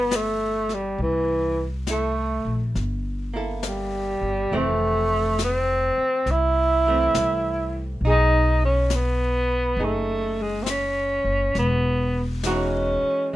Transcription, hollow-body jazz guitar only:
Already playing: E3
1.89 E4 A4
3.34 A#3 E4 A4
4.53 E3 A3 C4
6.87 E3 A3 C4
8.05 D#4 G#4
9.79 D#4 G#4
12.45 E3 G#3 D#4 F#4

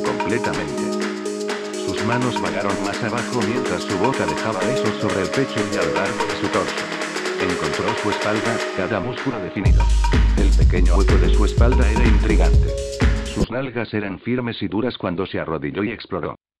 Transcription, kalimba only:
0.68 F#4
1.25 G#4
1.40 G#4
1.73 F#4
3.32 F#4
3.41 F#4
3.56 G#4
4.62 G#4
4.76 G#4
5.00 C#5
5.72 B4
5.82 B4
7.16 F#4
7.25 F#4
7.40 G#4
7.49 G#4
8.36 F#4
11.00 F#4
11.10 F#4
11.24 G#4
11.33 G#4
12.29 G#4
12.44 G#4
12.68 C#5
13.40 B4

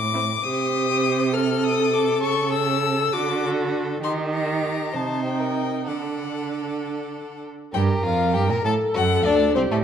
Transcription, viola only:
0.14 C4
0.44 G4
1.33 A4
2.22 A4
3.13 F#4
4.02 D#4
4.94 D#4
5.87 D4
7.74 A#4
8.64 A4
9.56 G4

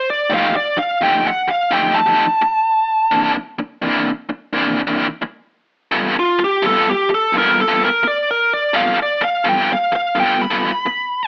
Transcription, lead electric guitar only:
0.10 D5
0.34 F5
0.56 D5
0.79 F5
1.03 G5
1.27 F#5
1.51 F5
1.73 G5
1.95 A5
6.19 F4
6.44 G4
6.66 A4
6.90 G4
7.14 A4
7.38 A#4
7.61 A4
7.85 A#4
8.08 D5
8.31 A#4
8.53 D5
8.76 F5
9.03 D5
9.25 F5
9.49 G5
9.73 F5
9.96 F5
10.20 G5
10.42 B5

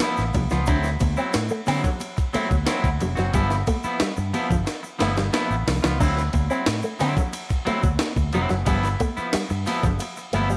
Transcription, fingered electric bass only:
0.18 A1
0.35 C2
0.52 C#2
0.68 D2
1.01 D2
1.35 A2
1.68 D3
2.35 muted fingered electric bass stroke
2.51 D2
2.84 D2
3.01 F1
3.18 F#1
3.34 G1
3.84 muted fingered electric bass stroke
4.01 muted fingered electric bass stroke
4.18 G2
4.51 G1
5.01 G1
5.50 A1
5.67 C2
5.84 C#2
6.01 D2
6.34 D2
6.67 A2
7.01 D3
7.67 muted fingered electric bass stroke
7.84 D2
8.17 D2
8.34 F1
8.51 F#1
8.67 G1
9.18 muted fingered electric bass stroke
9.34 muted fingered electric bass stroke
9.51 G2
9.84 G1
10.34 G1

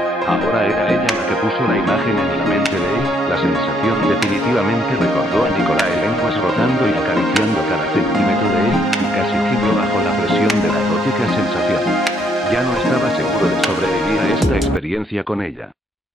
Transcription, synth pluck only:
Already playing: F3 G#3 C4 D#4
0.28 F3 G#3 C4 D#4
0.87 F3 G#3 C4 D#4
1.67 F3 G#3 C4 D#4 F4
1.85 F3 A#3 C#4 D#4
1.89 G#4
2.44 F3 A#3 C#4 D#4
2.48 G#4
3.42 F3 A#3 C#4 D#4
3.46 G#4
4.01 F3 A#3 C#4 D#4
4.05 G#4
4.99 F3 A#3 C#4 D#4 G4
5.58 F3 A#3 C#4 D#4
5.62 G4
6.56 F3 A#3 C#4 D#4 G4
7.15 F3 A#3 C#4 D#4
7.19 G4
7.94 F3 A#3 C#4 D#4 F4
8.13 F3 A#3 C4 D#4
8.17 G#4
8.72 F3 A#3 C4 D#4 G#4
9.69 F3 A#3 C4 D#4
9.73 G#4
10.28 F3 A#3 C4 D#4 G#4
11.26 F3 G#3 C4 D#4
11.85 F3 G#3 C4 D#4
12.83 F3 A#3 C#4 D#4 G#4
13.42 F3 A#3 C#4 D#4
13.46 G#4
14.21 F3 A#3 C#4 D#4 G4
14.40 F3 A#3 C#4 D#4
14.44 G#4

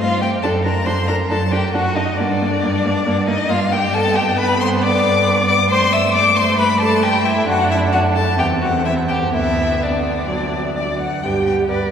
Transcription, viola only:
0.21 A3
0.44 D4
0.65 D4
0.86 D4
1.08 D4
1.31 D4
1.52 D4
1.75 D4
1.97 D4
2.19 A#3
2.41 A#3
2.63 A#3
2.85 A#3
3.06 A#3
3.28 A#3
3.49 A#3
3.72 A#3
3.94 B3
5.70 A3
7.48 D4
8.39 C4
9.33 B3
10.30 F#3
11.24 G4
11.69 B4

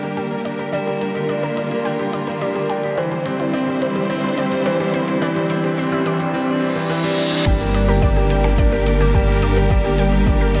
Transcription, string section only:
Already playing: D3 G3 A#3 G4 A#4
0.73 F4
2.97 G3 C4 E4 C5
7.46 D3 G3 A#3 G4 A#4

